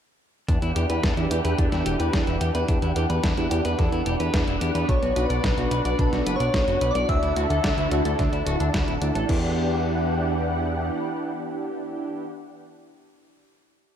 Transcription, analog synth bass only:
0.48 0.58 E2 loud
0.62 0.72 E2 medium
0.76 0.86 E2 loud
0.90 1.00 E2 medium
1.04 1.13 E2 loud
1.17 1.27 E2 medium
1.31 1.41 E2 medium
1.45 1.55 E2 medium
1.59 1.68 E2 loud
1.72 1.82 E2 medium
1.86 1.96 E1 medium
2.00 2.10 E2 medium
2.14 2.24 E2 medium
2.27 2.37 E1 medium
2.41 2.51 E2 medium
2.55 2.65 E2 medium
2.69 2.79 E2 loud
2.82 2.92 E2 medium
2.96 3.06 E2 medium
3.10 3.20 E2 medium
3.24 3.34 E2 loud
3.37 3.47 E2 medium
3.51 3.61 E2 medium
3.65 3.75 E2 medium
3.79 3.89 E2 loud
3.92 4.02 E2 medium
4.06 4.16 E1 medium
4.20 4.30 E2 medium
4.34 4.44 E2 medium
4.47 4.57 E1 medium
4.61 4.71 E2 medium
4.75 4.85 E2 medium
4.89 4.99 B1 loud
5.02 5.12 B1 medium
5.16 5.26 B1 medium
5.30 5.40 B1 medium
5.44 5.54 B1 loud
5.57 5.67 B1 medium
5.71 5.81 B1 medium
5.85 5.95 B1 medium
5.99 6.09 B1 loud
6.12 6.22 B1 medium
6.26 6.36 F#1 medium
6.40 6.50 B1 medium
6.54 6.64 B1 loud
6.67 6.78 F#1 medium
6.81 6.91 B1 medium
6.95 7.05 B1 medium
7.09 7.19 D2 loud
7.23 7.33 D2 medium
7.36 7.46 D2 medium
7.50 7.60 D2 medium
7.64 7.74 D2 loud
7.78 7.88 D2 medium
7.91 8.01 D2 loud
8.05 8.15 D2 medium
8.19 8.29 D2 loud
8.33 8.43 D2 medium
8.46 8.56 D1 medium
8.60 8.70 D2 medium
8.74 8.84 D2 loud
8.88 8.98 D1 medium
9.02 9.12 D2 medium
9.15 9.25 A1 medium
9.29 10.90 E2 loud

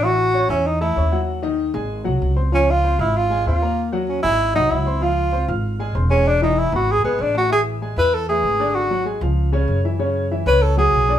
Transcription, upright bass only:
0.00 0.44 A1 loud
0.49 0.93 E2 loud
0.97 1.69 D#2 medium
1.74 2.03 G#1 loud
2.06 2.20 C2 medium
2.22 2.94 C#2 medium
2.99 3.43 G#1 loud
3.46 4.18 D#2 medium
4.24 4.53 G#1 loud
4.56 4.70 C2 medium
4.71 5.43 C#2 medium
5.48 5.92 G#1 loud
5.95 6.67 E1 loud
6.72 7.01 G#1 loud
7.03 7.18 G#1 medium
7.19 7.91 A1 loud
7.96 8.40 E2 loud
8.43 9.16 G#1 medium
9.21 9.65 C#2 loud
9.68 10.40 F#2 medium
10.46 10.90 C#2 loud
10.93 11.18 B1 medium

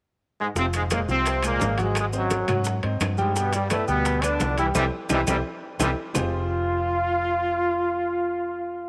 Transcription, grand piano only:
0.56 0.85 F3 medium
0.56 0.85 F4 medium
0.56 0.85 F5 medium
0.91 1.05 G#3 medium
0.91 1.06 G#4 medium
0.91 1.06 C5 medium
1.09 1.37 F3 medium
1.09 1.37 F4 medium
1.09 1.38 F5 medium
1.44 1.58 G#3 medium
1.44 1.58 G#4 medium
1.44 1.58 C5 medium
1.61 1.75 G#3 medium
1.61 1.75 G#4 medium
1.61 1.75 C5 medium
1.78 2.07 F#3 medium
1.78 2.07 F#4 medium
1.78 2.07 F#5 medium
2.13 2.42 C4 medium
2.13 2.42 C5 medium
2.13 2.42 D#5 medium
2.48 2.77 F#3 medium
2.48 2.77 F#4 medium
2.48 2.77 F#5 medium
2.83 3.12 C4 medium
2.83 3.12 C5 medium
2.83 3.12 D#5 medium
3.18 3.32 G3 medium
3.18 3.32 G4 medium
3.18 3.33 G5 medium
3.35 3.64 G3 medium
3.35 3.64 G4 medium
3.35 3.64 G5 medium
3.70 3.85 B3 medium
3.70 3.85 B4 medium
3.70 3.85 D5 medium
3.88 4.17 G3 medium
3.88 4.17 G4 medium
3.88 4.17 G5 medium
4.24 4.38 B3 medium
4.24 4.38 B4 medium
4.24 4.38 D5 medium
4.41 4.55 B3 medium
4.41 4.55 B4 medium
4.41 4.55 D5 medium
4.59 4.73 G3 medium
4.59 4.73 G4 medium
4.59 4.73 G5 medium
4.75 4.86 E4 loud
4.75 4.86 G4 loud
4.75 4.86 C5 loud
5.10 5.21 E4 medium
5.10 5.21 G4 loud
5.10 5.21 C5 loud
5.27 5.39 E4 loud
5.27 5.39 G4 medium
5.27 5.39 C5 medium
5.79 5.91 E4 loud
5.79 5.91 G4 medium
5.79 5.91 C5 medium
6.14 8.89 F3 medium
6.14 8.89 C4 medium
6.14 8.89 F4 medium
6.14 8.89 G4 medium
6.14 8.89 G#4 medium
6.14 8.89 C5 loud

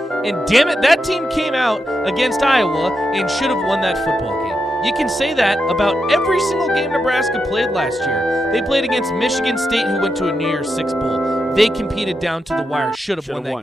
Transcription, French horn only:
0.10 0.32 D4 soft
0.32 0.75 D4 soft
0.76 0.97 D4 soft
0.97 1.19 E4 soft
1.20 1.63 E4 soft
1.64 1.86 E4 soft
1.86 2.07 D4 soft
2.08 2.51 D4 soft
2.53 2.95 D4 soft
2.96 3.39 D4 soft
3.41 3.62 D4 soft
3.85 4.27 E4 soft
4.28 4.49 E4 soft
4.50 4.71 F4 soft
4.72 5.15 F4 soft
5.15 5.37 F4 soft
5.59 6.02 E4 soft
6.04 6.46 E4 soft
6.47 6.90 E4 soft
6.91 7.11 E4 soft
7.12 7.33 F#4 soft
7.33 7.77 F#4 soft
7.78 7.99 F#4 soft
7.99 8.21 E4 soft
8.22 8.65 E4 soft
8.66 8.88 E4 soft
8.88 9.78 C4 soft
9.77 10.69 D4 medium
10.67 12.28 C4 soft
12.51 12.90 C3 soft

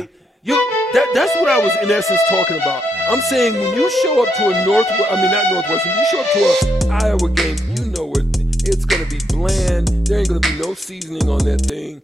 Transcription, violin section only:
0.51 0.66 B4 loud
0.70 0.85 A4 medium
0.89 1.16 B4 medium
1.18 1.25 D5 medium
1.27 1.43 E5 medium
1.46 1.62 D5 medium
1.65 1.81 E5 medium
1.84 2.00 D5 medium
2.03 2.57 E5 loud
2.61 2.76 F#5 medium
2.80 3.34 E5 medium
3.37 3.53 E5 medium
3.56 3.72 C5 medium
3.76 3.91 B4 medium
3.95 4.21 C5 medium
4.23 4.31 E5 medium
4.33 4.48 F#5 medium
4.52 4.67 E5 medium
4.71 4.86 F#5 medium
4.90 5.06 E5 medium
5.09 5.63 F#5 loud
5.66 6.20 E5 medium
6.24 6.39 D5 medium
6.43 6.58 C5 medium

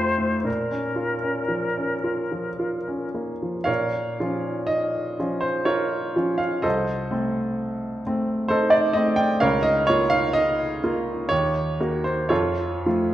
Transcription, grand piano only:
0.00 0.43 F2 soft
0.00 0.18 A3 soft
0.00 0.36 F4 soft
0.18 0.46 A3 soft
0.44 3.63 A#2 soft
0.71 1.14 C#4 soft
0.96 1.40 F4 soft
1.22 1.67 C#4 soft
1.48 1.93 F3 soft
1.77 2.21 C#4 soft
2.04 2.48 F4 soft
2.32 2.76 F3 soft
2.59 3.03 F4 soft
2.88 3.32 C#4 soft
3.14 3.58 A#3 soft
3.42 3.68 F3 soft
3.64 4.17 A#2 soft
3.64 4.64 A#4 soft
3.64 4.64 C#5 soft
3.64 4.67 F5 medium
4.20 5.16 F3 soft
4.20 5.16 C#4 soft
4.20 5.17 F4 soft
4.67 5.43 D#5 medium
5.20 6.13 F3 soft
5.20 6.13 C#4 soft
5.20 5.64 F4 soft
5.41 5.67 C5 medium
5.65 6.15 F4 medium
5.65 6.36 A#4 soft
5.65 6.39 C#5 medium
6.16 6.60 F3 soft
6.16 6.61 C#4 soft
6.16 6.61 F4 soft
6.38 6.63 F5 medium
6.62 7.11 C2 soft
6.62 8.47 A4 medium
6.62 8.47 C5 medium
6.62 8.51 D#5 medium
7.11 8.01 A3 soft
7.11 8.02 C4 soft
8.07 8.93 A3 soft
8.07 8.93 C4 soft
8.48 8.72 D#4 medium
8.48 8.72 A4 medium
8.48 8.73 C5 medium
8.70 8.95 D5 medium
8.93 9.38 A3 soft
8.93 9.38 C4 soft
8.93 9.18 D#5 medium
9.16 9.41 G5 medium
9.40 9.88 C#2 medium
9.40 9.64 A#4 medium
9.40 9.63 C#5 medium
9.40 9.65 F5 medium
9.63 9.88 D#5 medium
9.87 10.79 A#3 soft
9.87 10.79 F4 soft
9.87 10.11 C#5 medium
10.10 10.35 F5 medium
10.33 11.30 D#5 medium
10.84 11.27 A#3 soft
10.84 11.27 F4 soft
11.29 11.78 D#2 medium
11.29 12.04 C#5 medium
11.80 12.27 A#3 soft
11.80 12.27 F#4 soft
12.04 12.30 C5 medium
12.29 12.82 F2 soft
12.29 12.85 F4 medium
12.29 13.13 A4 medium
12.29 13.13 C#5 medium
12.86 13.13 F3 soft
12.86 13.13 A3 soft
12.86 13.13 F4 soft

